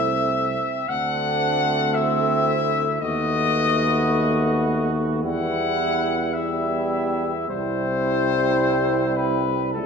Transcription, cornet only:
0.00 0.90 E5 loud
0.89 1.96 F#5 loud
1.94 3.01 E5 loud
3.02 4.92 D#5 loud
5.23 6.35 F#5 loud
6.34 7.49 E5 loud
7.49 9.19 C5 loud
9.17 9.73 B4 loud
9.73 9.85 A4 loud

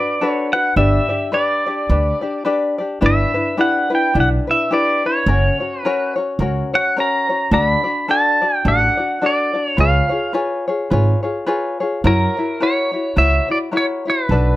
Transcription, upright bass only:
0.76 0.98 G1 medium
1.89 2.11 D2 medium
3.02 3.23 G1 medium
4.15 4.36 B1 medium
5.26 5.48 F#1 medium
6.39 6.61 C#2 medium
7.51 7.73 D2 medium
8.65 8.87 A1 medium
9.78 9.99 C#2 medium
10.91 11.13 G#1 medium
12.04 12.25 F#2 medium
13.17 13.38 C#2 medium
14.29 14.50 B1 medium

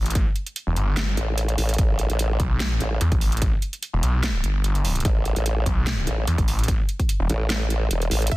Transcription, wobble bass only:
1.17 1.57 A1 loud
1.58 1.77 A1 loud
1.78 2.08 A1 loud
2.10 2.38 A1 loud
2.81 2.99 A1 loud
5.05 5.35 A1 loud
5.36 5.65 A1 loud
6.07 6.26 A1 loud
7.29 7.89 A1 medium
7.91 8.10 E1 loud
8.11 8.30 A1 loud
8.32 8.37 A1 loud

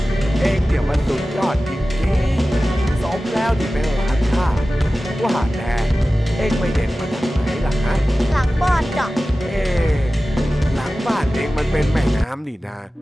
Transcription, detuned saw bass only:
0.00 0.22 D1 loud
0.21 0.52 A1 loud
0.58 0.89 D1 medium
0.94 1.03 D1 loud
1.79 2.29 D1 loud
2.28 2.45 D2 loud
2.52 2.69 A1 loud
2.76 2.84 C2 medium
2.88 2.97 D1 loud
3.73 4.10 D1 loud
4.08 4.40 A1 loud
4.46 4.76 D1 medium
4.81 4.90 D1 loud
5.67 6.03 D1 loud
6.01 6.33 A1 loud
6.39 6.70 D1 medium
6.75 6.84 D1 loud
7.60 7.97 D1 loud
7.95 8.27 A1 loud
8.32 8.63 D1 medium
8.68 8.77 D1 loud
9.54 9.90 D1 loud
9.89 10.20 A1 loud
10.27 10.57 D1 medium
10.62 10.71 D1 loud
11.47 11.84 D1 loud
11.83 12.14 A1 loud
12.20 12.24 D1 medium

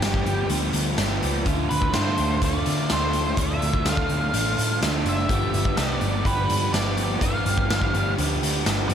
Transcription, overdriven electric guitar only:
0.00 0.26 G2 loud
0.00 0.26 D3 loud
0.00 0.49 F3 medium
0.00 0.50 G3 medium
0.00 0.50 B3 medium
0.00 0.50 G4 medium
0.49 1.22 G2 medium
0.49 1.22 D3 medium
0.49 0.97 F3 medium
0.49 0.97 G3 medium
0.49 0.98 B3 loud
0.49 0.99 G4 loud
0.98 1.46 F3 medium
0.98 1.45 G3 medium
0.98 1.45 B3 medium
0.98 1.46 G4 medium
1.46 1.94 D3 loud
1.46 1.94 A3 loud
1.46 1.95 D4 loud
1.46 1.95 F4 loud
1.94 2.41 D3 medium
1.94 2.41 A3 medium
1.94 2.43 D4 medium
1.94 2.44 F4 medium
2.43 2.90 D3 medium
2.43 2.91 A3 medium
2.43 2.92 D4 medium
2.43 2.92 F4 loud
2.91 3.37 D3 medium
2.91 3.38 A3 medium
2.91 3.39 D4 medium
2.91 3.40 F4 medium
3.38 3.85 D3 medium
3.38 3.86 A3 loud
3.38 3.88 D4 loud
3.38 3.89 F4 medium
3.86 4.32 D3 medium
3.86 4.32 A3 medium
3.86 4.34 D4 medium
3.86 4.34 F4 medium
4.33 4.79 D3 medium
4.33 4.80 A3 loud
4.33 4.82 D4 medium
4.33 4.82 F4 loud
4.80 5.28 D3 medium
4.80 5.28 A3 medium
4.80 5.30 D4 medium
4.80 5.31 F4 medium
5.29 6.25 G2 loud
5.29 6.02 D3 loud
5.29 5.77 F3 loud
5.29 5.78 G3 medium
5.29 5.79 B3 loud
5.29 5.79 G4 loud
5.77 6.25 F3 medium
5.77 6.25 G3 medium
5.77 6.26 B3 medium
5.77 6.25 G4 medium
6.25 6.97 G2 medium
6.25 6.98 D3 medium
6.25 6.72 F3 medium
6.25 6.72 G3 medium
6.25 6.72 B3 loud
6.25 6.73 G4 medium
6.72 7.21 F3 medium
6.72 7.20 G3 medium
6.72 7.20 B3 medium
6.72 7.21 G4 medium
7.20 7.93 G2 medium
7.20 7.93 D3 medium
7.20 7.68 F3 medium
7.20 7.68 G3 loud
7.20 7.69 B3 loud
7.20 7.70 G4 loud
7.69 8.17 F3 medium
7.69 8.18 G3 medium
7.69 8.18 B3 medium
7.69 8.18 G4 medium
8.17 8.89 G2 medium
8.17 8.90 D3 loud
8.17 8.66 F3 loud
8.17 8.65 G3 medium
8.17 8.66 B3 loud
8.17 8.67 G4 loud
8.66 8.94 F3 medium
8.66 8.94 G3 medium
8.66 8.94 B3 medium
8.66 8.94 G4 medium

